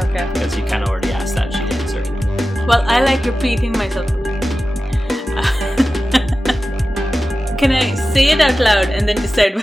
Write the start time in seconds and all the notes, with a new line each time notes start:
Already playing: G3 D4
0.01 G1 G4 D5, kick, closed hi-hat
0.18 G3 D4 G4, closed hi-hat
0.35 D2 D5, snare, closed hi-hat
0.44 snare
0.52 A#1 G4, snare, closed hi-hat
0.69 snare, closed hi-hat
0.86 G4, kick, closed hi-hat
1.03 G1 G4, snare, closed hi-hat
1.12 kick
1.20 G4, snare, open hi-hat
1.37 G4, kick, closed hi-hat
1.54 G1 G3 D4 G4, closed hi-hat
1.71 D2 D5, snare, closed hi-hat
1.79 snare
1.88 G#1 G4, closed hi-hat
2.05 closed hi-hat
2.22 G2 G4, kick, closed hi-hat
2.39 G4, snare, closed hi-hat
2.56 D2 G4, open hi-hat
2.73 G1 G4, kick, closed hi-hat
2.89 G3 D4 G4, closed hi-hat
3.06 D2 D5, snare, closed hi-hat
3.15 snare
3.23 A#1 G4, snare, closed hi-hat
3.40 snare, closed hi-hat
3.57 G4, kick, closed hi-hat
3.74 G1 G4, snare, closed hi-hat
3.83 kick
3.91 G4, snare, open hi-hat
4.08 G4, kick, closed hi-hat
4.25 G1 G4, closed hi-hat
4.42 D2 D5, snare, closed hi-hat
4.51 snare
4.59 G1 G4, kick, closed hi-hat
4.76 closed hi-hat
4.93 G4, kick, closed hi-hat
5.10 A#4, snare, closed hi-hat
5.27 A#1 G4, open hi-hat
5.44 G1 G4 F5, kick, closed hi-hat
5.61 G3 D4 G4, closed hi-hat
5.78 D2 D5, snare, closed hi-hat
5.86 snare
5.95 A#1 G4, snare, closed hi-hat
6.12 snare, closed hi-hat
6.29 G4, kick, closed hi-hat
6.45 G1 G4, snare, closed hi-hat
6.54 kick
6.62 G4, snare, open hi-hat
6.79 G4, kick, closed hi-hat
6.96 G1 G3 D4 G4, closed hi-hat
7.13 D2 D5, snare, closed hi-hat
7.22 snare
7.30 G#1 G4, closed hi-hat
7.47 closed hi-hat
7.64 G2 G4, kick, closed hi-hat
7.81 G4, snare, closed hi-hat
7.98 D2 G4, open hi-hat
8.15 G1 G4, kick, closed hi-hat
8.32 G3 D4 G4, closed hi-hat
8.49 D2 D5, snare, closed hi-hat
8.57 snare
8.66 A#1 G4, closed hi-hat
8.83 snare, closed hi-hat
9.00 G4, kick, closed hi-hat
9.17 G1 G4, snare, closed hi-hat
9.25 kick
9.34 G4, snare, open hi-hat